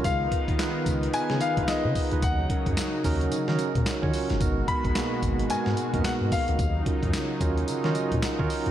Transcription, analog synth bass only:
X:1
M:4/4
L:1/16
Q:"Swing 16ths" 1/4=110
K:Ebm
V:1 name="Analog synth bass" clef=bass
D,,2 z E,, z2 D,,2 D, D, z D,, z D, z D,, | E,,2 z G,, z2 E,,2 z E, z B,, z E, z G,,, | A,,,2 z B,,, z2 A,,,2 A,, A,, z G,, z A,, z D,, | E,,2 z G,, z2 E,,2 E, E, z B,, z E, z C,, |]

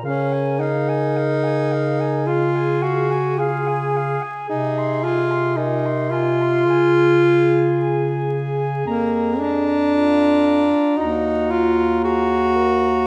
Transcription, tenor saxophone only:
X:1
M:4/4
L:1/8
Q:1/4=55
K:Db
V:1 name="Tenor saxophone"
D E3 F G A2 | E F E F4 z | B, =D3 E F G2 |]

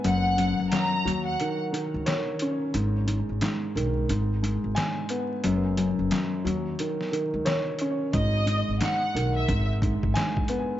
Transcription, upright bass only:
X:1
M:4/4
L:1/16
Q:"Swing 16ths" 1/4=89
K:G#m
V:1 name="Upright bass" clef=bass
F,,,3 F,,, z2 D,,2 z3 C,, z4 | G,,,3 G,,, z2 B,,,2 G,,,3 G,,, z4 | F,,,3 F,,, z2 D,,2 z3 C,, z4 | G,,,3 G,,, z2 B,,,2 G,,,3 G,,, z4 |]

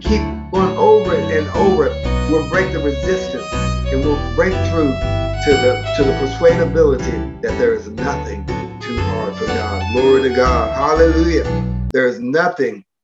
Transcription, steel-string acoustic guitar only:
X:1
M:4/4
L:1/8
Q:"Swing" 1/4=121
K:D
V:1 name="Steel-string acoustic guitar"
[D,F,A,EF] z [D,F,A,EF] z [D,F,A,EF] z [D,F,A,EF] z | [B,,F,B,^DF] z [B,,F,B,DF] z [B,,F,B,DF] z [B,,F,B,DF] z | [E,B,EG] z [E,B,EG] z [E,B,EG] z [E,B,EG] z | [E,G,CEA] z [E,G,CEA] z [E,G,CEA] z [E,G,CEA] z |
[D,F,B,FA] z [D,F,B,FA] z [D,F,B,FA] z [D,F,B,FA] z | [E,B,D^G] z [E,B,DG] z [E,B,DG] z [E,B,DG] z |]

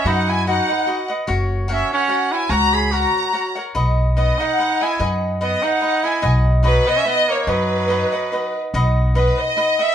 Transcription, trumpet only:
X:1
M:3/4
L:1/16
Q:"Swing" 1/4=145
K:B
V:1 name="Trumpet"
D2 E2 D6 z2 | z4 C2 C4 E2 | F2 G2 F6 z2 | z4 B,2 D4 E2 |
z4 B,2 D4 E2 | z4 F,2 B, C B,2 A,2 | F,8- F,2 z2 | z12 |]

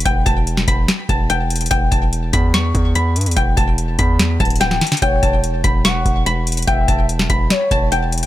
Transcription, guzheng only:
X:1
M:4/4
L:1/8
Q:1/4=145
K:Edor
V:1 name="Guzheng"
g a2 b z a g2 | g a2 b c'2 b z | g a2 b z a g2 | g a2 b c'2 b z |
g a2 b z a g2 |]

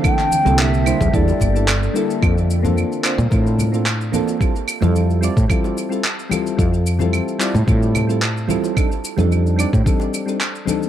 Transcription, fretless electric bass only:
X:1
M:4/4
L:1/16
Q:1/4=110
K:Bblyd
V:1 name="Fretless electric bass" clef=bass
z3 C,,3 z E,, E,, z G,,,3 z3 | F,,4 z3 B,, A,,6 z2 | z3 F,,3 z A,, z8 | F,,4 z3 A,, A,,6 z2 |
z3 F,,3 z A,, z8 |]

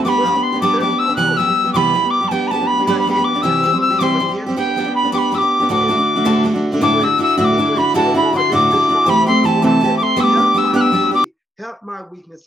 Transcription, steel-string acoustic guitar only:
X:1
M:6/8
L:1/16
Q:3/8=107
K:Dmix
V:1 name="Steel-string acoustic guitar"
[G,B,DG]2 [G,B,DG] [B,DG]2 [B,DG] [G,B,DG]2 [G,B,DG] [B,DG]2 [B,DG] | [C,E,G,B,G]2 [E,G,B,G] [G,B,G]2 [G,B,G] [C,E,G,B,G]2 [E,G,B,G] [G,B,G]2 [G,B,G] | [G,B,DG]2 [G,B,DG] [B,DG]2 [B,DG] [G,B,DG]2 [G,B,DG] [B,DG]2 [B,DG] | [C,E,G,CG]2 [E,G,CG] [G,CG]2 [G,CG] [C,E,G,CG]2 [E,G,CG] [G,CG]2 [G,CG] |
[G,B,DG]2 [G,B,DG] [B,DG]2 [B,DG] [G,B,DG]2 [G,B,DG] [B,DG]2 [B,DG] | [D,,A,,D,A,DF]2 [D,A,DF] [D,A,DF]2 [D,A,DF] [D,,A,,D,A,DF]2 [D,A,DF] [D,A,DF]2 [D,A,DF] | [D,,A,,D,DEF]2 [D,DEF]2 [D,DEF]2 [D,,A,,D,DEF]2 [D,DEF]2 [D,DEF]2 | [D,,A,,D,DEF]2 [D,DEF]2 [D,DEF]2 [D,,A,,D,DEF]2 [D,DEF]2 [D,DEF]2 |
[C,E,A,CG]2 [A,CG]2 [E,A,CG]2 [C,E,A,CG]2 [E,A,CG]2 [A,CG]2 | [G,B,DG]2 [B,DG]2 [G,B,DG]2 [G,B,DG]2 [G,B,DG]2 [B,DG]2 |]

